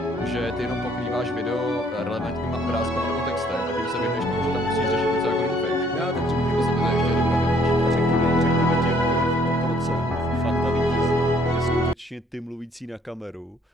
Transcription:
0.00 0.13 A1 soft
0.00 0.20 E2 soft
0.00 0.14 C#4 medium
0.00 0.21 C#4 soft
0.00 0.14 E4 medium
0.00 0.21 E4 soft
0.00 0.16 G#4 medium
0.00 0.14 C#5 medium
0.00 0.20 C#5 soft
0.00 0.17 E5 soft
0.00 0.19 E5 medium
0.00 0.17 G#5 medium
0.16 0.74 B1 medium
0.16 2.16 B1 soft
0.16 0.74 B2 medium
0.16 2.16 D4 medium
0.16 2.16 F#4 medium
0.16 1.50 F#4 medium
0.16 0.33 D5 medium
0.16 2.16 D5 medium
0.16 1.52 F#5 medium
0.16 1.54 F#5 medium
0.16 2.20 F#5 medium
0.34 0.52 F#5 soft
0.40 0.76 F#2 soft
0.50 0.68 B5 soft
0.63 0.99 B3 soft
0.67 0.85 D6 medium
0.84 1.21 D4 soft
0.84 1.02 B5 soft
1.01 1.18 F#5 soft
1.07 1.44 B4 soft
1.17 1.35 D5 soft
1.30 1.66 D4 soft
1.35 1.52 F#5 medium
1.52 2.20 D4 medium
1.52 1.89 B4 soft
1.52 2.20 D5 medium
1.52 1.69 B5 medium
1.69 1.86 D6 soft
1.76 2.11 D4 soft
1.85 2.03 B5 medium
1.98 2.20 F#2 soft
2.02 2.20 F#5 medium
2.17 2.75 E1 medium
2.17 4.15 E2 medium
2.17 2.75 E2 medium
2.17 4.01 B3 medium
2.17 4.01 G#4 medium
2.17 4.21 E5 medium
2.17 2.34 G#5 medium
2.17 4.16 G#5 medium
2.36 2.53 B5 medium
2.43 2.78 B2 soft
2.52 3.50 C#5 medium
2.52 3.49 C#6 medium
2.52 3.50 C#6 medium
2.52 2.70 E6 medium
2.64 3.00 B3 soft
2.70 2.87 G#6 medium
2.86 3.22 E4 medium
2.86 3.03 E6 medium
3.02 3.20 B5 medium
3.09 3.45 G#4 soft
3.19 3.37 G#5 medium
3.31 3.67 B4 medium
3.36 3.53 B5 medium
3.53 3.89 G#4 medium
3.53 4.19 B4 medium
3.53 4.21 B5 medium
3.53 4.19 B5 medium
3.53 3.70 E6 medium
3.70 3.87 G#6 medium
3.77 4.11 E4 medium
3.86 4.03 E6 medium
3.98 4.20 B2 medium
4.04 4.20 B5 medium
4.18 4.74 F#1 medium
4.18 4.74 F#2 medium
4.18 6.12 F#2 medium
4.18 6.11 C#4 medium
4.18 6.11 F#4 medium
4.18 5.47 A4 loud
4.18 5.88 F#5 medium
4.18 5.51 A5 loud
4.18 5.50 A5 medium
4.18 5.85 A5 medium
4.18 4.36 A5 medium
4.37 4.53 C#6 medium
4.41 4.76 C#3 medium
4.52 4.69 F#6 medium
4.63 4.98 A3 soft
4.68 4.85 A6 medium
4.84 5.19 C#4 medium
4.84 5.01 F#6 medium
5.00 5.17 C#6 medium
5.06 5.41 F#4 medium
5.17 5.34 A5 medium
5.28 5.63 A4 medium
5.33 5.50 C#6 medium
5.49 6.15 F#4 loud
5.49 5.85 F#4 medium
5.49 6.17 F#5 medium
5.49 6.16 F#5 medium
5.49 5.67 F#6 medium
5.67 5.83 A6 medium
5.72 6.07 C#4 medium
5.82 5.99 F#6 medium
5.93 6.15 C#3 medium
5.99 6.15 C#6 medium
6.15 10.07 E1 medium
6.15 8.09 E2 medium
6.15 10.07 E2 medium
6.15 9.93 B3 loud
6.15 9.93 E4 loud
6.15 8.09 G#4 medium
6.15 10.07 E5 medium
6.15 8.13 G#5 loud
6.15 8.13 G#5 medium
6.15 10.07 B5 medium
6.15 6.78 B5 medium
6.37 6.72 B2 medium
6.59 6.94 B3 medium
6.81 7.16 E4 medium
6.81 7.15 C#6 medium
7.03 7.38 B4 medium
7.14 8.13 B5 medium
7.25 7.61 E4 medium
7.47 7.83 B4 medium
7.69 8.04 E4 medium
7.91 8.26 B2 medium
8.12 10.07 E2 medium
8.12 10.11 B4 medium
8.12 9.44 G#5 medium
8.12 10.10 B5 loud
8.12 10.07 B5 medium
8.35 8.70 B3 medium
8.56 8.92 B2 medium
8.78 9.14 E4 medium
9.00 9.36 B4 medium
9.23 9.58 E4 medium
9.45 9.80 B4 medium
9.45 9.76 G#5 medium
9.67 10.02 E4 medium
9.77 10.75 G#5 medium
9.88 10.24 B2 medium
10.10 11.93 E1 medium
10.10 11.93 E2 medium
10.10 11.93 B3 medium
10.10 11.93 E4 medium
10.10 11.93 E5 medium
10.10 11.93 B5 medium
10.32 10.68 B3 medium
10.43 11.42 G#4 medium
10.43 11.42 G#5 medium
10.43 11.48 G#5 medium
10.55 10.91 B2 medium
10.77 11.14 E4 medium
10.77 11.10 B5 medium
11.01 11.37 B4 medium
11.12 11.46 B5 medium
11.24 11.60 E4 medium
11.46 11.93 F#4 medium
11.46 11.84 B4 medium
11.46 11.93 F#5 medium
11.46 11.93 C#6 medium
11.70 11.93 E4 soft

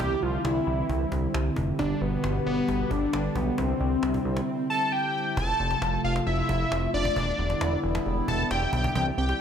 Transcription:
0.00 0.16 C2 loud
0.00 5.33 D3 medium
0.00 5.33 G3 medium
0.00 1.77 C4 medium
0.00 1.75 E4 medium
0.00 0.24 G4 loud
0.00 cajon bass loud
0.22 0.38 C2 loud
0.22 0.46 F4 loud
0.22 cajon slap soft
0.45 0.60 C2 loud
0.45 1.12 E4 medium
0.45 cajon slap loud
0.67 0.83 C2 loud
0.67 cajon slap soft
0.89 1.05 C2 loud
0.89 cajon bass medium
1.12 1.28 C2 medium
1.12 cajon bass medium
1.34 1.50 C2 loud
1.34 cajon slap loud
1.56 1.72 F1 medium
1.56 cajon bass medium
1.79 1.95 G1 loud
1.79 3.56 B3 medium
1.79 2.03 D4 loud
1.79 3.56 G4 medium
1.79 cajon bass loud
2.01 2.17 G1 loud
2.01 2.46 B3 loud
2.01 cajon slap soft
2.24 2.39 G1 loud
2.24 cajon slap loud
2.46 2.62 G1 medium
2.46 2.92 B3 loud
2.46 cajon slap soft
2.68 2.84 G1 loud
2.68 cajon bass loud
2.91 3.07 G1 medium
2.91 3.37 D4 loud
2.91 cajon bass medium
3.13 3.29 G1 loud
3.13 cajon slap loud
3.35 3.51 B1 loud
3.35 3.59 B3 medium
3.35 cajon bass medium
3.58 3.74 C2 loud
3.58 4.69 C4 medium
3.58 5.35 C4 medium
3.58 5.35 E4 medium
3.58 cajon bass loud
3.80 3.96 C2 loud
3.80 cajon slap soft
4.03 4.19 C2 loud
4.03 cajon slap loud
4.14 cajon bass medium
4.25 4.41 C2 loud
4.25 cajon slap soft
4.37 cajon slap medium
4.70 4.94 A5 loud
4.92 5.36 G5 loud
5.37 5.53 F1 loud
5.37 7.15 C3 medium
5.37 7.15 F3 medium
5.37 7.15 A3 medium
5.37 7.15 F4 medium
5.37 6.00 A5 loud
5.37 cajon bass loud
5.59 5.75 F1 loud
5.59 cajon slap soft
5.71 cajon slap medium
5.82 5.98 F1 loud
5.82 cajon slap loud
6.04 6.20 F1 medium
6.04 6.14 F5 medium
6.04 cajon slap soft
6.16 cajon slap medium
6.27 6.42 F1 medium
6.27 6.90 E5 loud
6.27 cajon slap soft
6.49 6.65 F1 medium
6.49 cajon bass medium
6.72 6.87 F1 loud
6.72 cajon slap loud
6.94 7.10 F1 loud
6.94 7.80 D5 medium
6.94 cajon slap soft
7.05 cajon bass medium
7.16 7.32 E1 loud
7.16 8.94 D3 medium
7.16 9.40 G3 medium
7.16 8.94 B3 medium
7.16 8.94 E4 medium
7.16 cajon bass loud
7.39 7.54 E1 loud
7.39 cajon slap soft
7.50 cajon slap medium
7.61 7.77 E1 loud
7.61 cajon slap loud
7.84 7.99 E1 loud
7.84 cajon slap soft
7.95 cajon slap loud
8.06 8.22 E1 loud
8.06 cajon slap soft
8.28 8.44 E1 loud
8.28 8.49 A5 medium
8.28 cajon bass medium
8.51 8.66 E1 loud
8.51 8.72 G5 medium
8.51 cajon slap loud
8.73 8.89 B1 medium
8.73 8.94 G5 medium
8.73 cajon bass medium
8.84 cajon bass medium
8.95 9.11 C2 loud
8.95 9.05 E3 medium
8.95 9.40 E3 medium
8.95 9.40 C4 medium
8.95 9.40 G4 medium
8.95 9.05 G5 medium
8.95 cajon bass loud
9.07 9.16 G3 medium
9.18 9.33 C2 loud
9.18 9.27 C4 medium
9.18 9.40 G5 medium
9.18 cajon slap soft
9.29 9.38 G4 medium
9.29 cajon slap medium

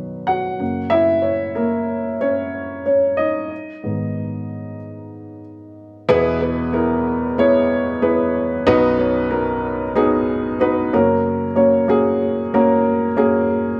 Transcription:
0.00 0.62 B2 medium
0.00 0.63 D#3 soft
0.00 0.62 F#3 medium
0.00 0.63 B3 soft
0.00 0.63 B4 medium
0.27 0.89 F#4 medium
0.27 0.94 F#5 medium
0.59 1.53 F#2 soft
0.59 1.53 C#3 soft
0.59 1.53 A#3 soft
0.90 1.22 E4 medium
0.90 1.25 E5 loud
1.22 1.31 C#4 medium
1.22 1.29 C#5 medium
1.55 2.18 A#3 medium
1.55 2.23 A#4 medium
2.21 2.82 C#4 medium
2.21 2.84 C#5 medium
2.86 3.17 C#4 medium
2.86 3.16 C#5 medium
3.17 5.41 D#4 medium
3.17 5.40 D#5 medium
3.83 4.76 G#2 soft
3.83 4.76 D#3 soft
3.83 4.77 B3 soft
6.09 8.63 E2 medium
6.09 8.63 B2 medium
6.09 6.34 B3 loud
6.09 6.34 E4 loud
6.09 6.35 G#4 loud
6.09 6.35 B4 loud
6.41 6.67 B3 medium
6.41 6.67 E4 medium
6.41 6.67 G#4 medium
6.41 6.67 B4 medium
6.73 7.24 B3 medium
6.73 7.25 E4 medium
6.73 7.25 G#4 medium
6.73 7.25 A#4 medium
7.38 7.89 B3 medium
7.38 7.89 E4 medium
7.38 7.90 G#4 medium
7.38 7.90 C#5 loud
8.02 8.53 B3 medium
8.02 8.54 E4 medium
8.02 8.54 G#4 medium
8.02 8.54 B4 medium
8.67 10.89 B1 medium
8.67 10.89 F#2 medium
8.67 8.92 B3 loud
8.67 8.92 D#4 loud
8.67 8.93 F#4 loud
8.67 8.93 B4 loud
8.98 9.24 B3 medium
8.98 9.24 D#4 medium
8.98 9.24 F#4 medium
8.98 9.25 C#5 medium
9.30 9.82 B3 medium
9.30 9.82 D#4 medium
9.30 9.82 F#4 medium
9.30 9.82 A#4 medium
9.95 10.47 B3 medium
9.95 10.47 D#4 medium
9.95 10.47 F#4 medium
9.95 10.47 G#4 loud
10.60 10.92 B3 medium
10.60 10.92 D#4 medium
10.60 10.92 F#4 medium
10.60 10.93 B4 loud
10.93 13.47 F#2 medium
10.93 13.47 C#3 medium
10.93 11.45 A#3 medium
10.93 11.45 C#4 medium
10.93 11.45 F#4 medium
10.93 11.45 A#4 medium
11.55 11.82 A#3 medium
11.55 11.82 C#4 medium
11.55 11.82 F#4 medium
11.55 11.82 C#5 medium
11.88 12.40 A#3 medium
11.88 12.40 C#4 medium
11.88 12.40 F#4 medium
11.88 12.41 G#4 loud
12.54 13.05 A#3 loud
12.54 13.05 C#4 medium
12.54 13.05 F#4 medium
12.54 13.05 A#4 loud
13.17 13.69 A#3 medium
13.17 13.69 C#4 medium
13.17 13.69 F#4 medium
13.17 13.69 G#4 loud

